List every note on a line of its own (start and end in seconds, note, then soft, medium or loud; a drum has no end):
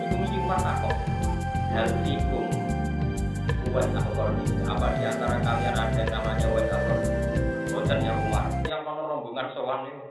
0.00 1.20 E3 medium
0.00 1.17 F3 medium
0.00 4.74 G3 medium
0.00 1.19 A3 medium
0.00 2.15 A3 medium
0.00 1.21 G4 medium
0.00 2.17 C5 medium
0.00 0.28 F5 medium
0.00 7.32 G5 medium
0.00 8.70 G5 medium
0.11 0.51 C2 medium
0.11 mid tom medium
0.11 high conga medium
0.11 cabasa soft
0.27 0.71 A5 loud
0.27 cabasa soft
0.58 0.99 F1 medium
0.58 mid tom medium
0.58 cabasa medium
0.69 1.27 G5 loud
0.76 cabasa soft
0.90 kick loud
0.90 cross-stick medium
0.90 cabasa soft
1.07 1.48 F1 medium
1.07 mid tom medium
1.07 high conga medium
1.07 low conga medium
1.21 1.38 F3 medium
1.21 1.39 A3 medium
1.21 1.39 E4 medium
1.21 1.40 G4 medium
1.21 kick loud
1.21 cabasa medium
1.27 1.35 A5 medium
1.34 1.90 G5 loud
1.41 cabasa soft
1.54 1.78 F1 loud
1.54 mid tom medium
1.54 cabasa soft
1.71 2.14 F3 medium
1.71 2.16 A3 medium
1.71 2.16 E4 medium
1.71 2.17 G4 medium
1.86 2.11 F1 medium
1.86 3.17 F5 medium
1.86 high conga medium
1.86 cabasa medium
2.05 mid tom medium
2.05 cabasa soft
2.16 2.32 G1 medium
2.16 3.75 F3 medium
2.16 3.76 A#3 medium
2.16 kick loud
2.20 3.77 D4 medium
2.20 3.79 G4 medium
2.20 4.75 A#4 medium
2.20 4.75 D5 medium
2.20 cabasa soft
2.51 mid tom medium
2.51 low conga medium
2.51 cabasa medium
2.69 3.09 D2 medium
2.69 high conga medium
2.69 cabasa soft
2.85 cabasa soft
3.02 mid tom medium
3.16 3.58 G1 loud
3.16 kick medium
3.16 cabasa medium
3.35 cabasa soft
3.48 kick loud
3.48 cross-stick medium
3.48 mid tom medium
3.48 cabasa soft
3.66 4.06 G1 medium
3.66 high conga medium
3.66 low conga medium
3.78 3.96 F3 medium
3.78 3.97 A#3 medium
3.78 3.97 D4 medium
3.78 3.98 G4 loud
3.78 cabasa medium
3.99 mid tom medium
3.99 cabasa soft
4.13 4.36 G1 loud
4.13 cabasa soft
4.28 4.73 F3 medium
4.28 4.73 A#3 medium
4.28 4.74 D4 medium
4.28 4.74 G4 medium
4.45 4.69 G1 medium
4.45 mid tom medium
4.45 high conga medium
4.45 cabasa medium
4.65 cabasa soft
4.75 4.90 C2 loud
4.75 6.34 E3 medium
4.75 6.35 A#3 medium
4.75 8.70 E4 medium
4.75 7.33 A#4 medium
4.75 7.33 C5 medium
4.75 kick loud
4.79 6.36 C4 medium
4.79 6.37 G4 medium
4.79 5.39 E5 loud
4.79 cabasa soft
4.96 mid tom medium
5.12 cabasa medium
5.28 5.67 G1 medium
5.28 high conga medium
5.28 cabasa soft
5.43 5.77 G5 loud
5.43 mid tom medium
5.43 cabasa soft
5.74 6.16 C2 loud
5.74 6.07 E5 loud
5.74 cabasa medium
5.93 mid tom medium
5.93 cabasa soft
6.06 6.42 E5 loud
6.06 kick loud
6.06 cross-stick medium
6.06 cabasa soft
6.24 6.64 C2 medium
6.24 high conga medium
6.24 low conga medium
6.37 6.54 E3 medium
6.37 6.55 A#3 medium
6.37 6.56 C4 medium
6.37 6.56 G4 medium
6.37 7.38 D5 loud
6.37 kick loud
6.37 mid tom medium
6.37 cabasa medium
6.58 cabasa soft
6.71 6.95 C2 loud
6.71 cabasa soft
6.87 7.31 E3 medium
6.87 7.32 A#3 medium
6.87 7.32 C4 medium
6.87 7.33 G4 loud
6.87 mid tom medium
7.03 7.27 C2 medium
7.03 high conga medium
7.03 cabasa medium
7.22 cabasa soft
7.32 7.48 C2 loud
7.32 8.61 E3 medium
7.32 8.62 A3 medium
7.32 8.70 C5 medium
7.32 8.70 G5 medium
7.32 kick loud
7.32 mid tom medium
7.36 8.63 C4 medium
7.36 8.65 G4 medium
7.36 7.88 C5 loud
7.36 cabasa soft
7.67 low conga medium
7.67 cabasa medium
7.85 8.25 G1 medium
7.85 8.02 E5 medium
7.85 mid tom medium
7.85 high conga medium
7.85 cabasa soft
8.01 8.50 G5 loud
8.01 cabasa soft
8.32 8.64 C2 medium
8.32 kick medium
8.32 mid tom medium
8.32 cabasa medium
8.51 8.64 F5 medium
8.51 cabasa soft
8.65 8.70 E5 loud
8.65 cross-stick medium
8.65 cabasa soft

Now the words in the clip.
Niku mesti Umar takok. Hal fikum Uwais Al-Qarni. Apa di antara kalian ada yang namanya Uwais Al-Qarni? Boten ya Umar. Tiap ono rombongan sowan